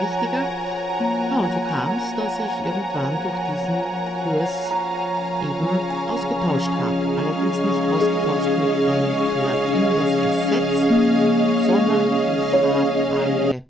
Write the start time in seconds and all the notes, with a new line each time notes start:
Already playing: F3 A#4 C#5 F#5 G#5 A#5
1.00 A#3
4.06 G#5
4.27 F5 F6
4.71 A#5
4.82 C#4
5.28 G#4
5.63 F3
5.90 G#5
6.27 D#5
8.01 G#4
10.90 A#3
12.53 C#5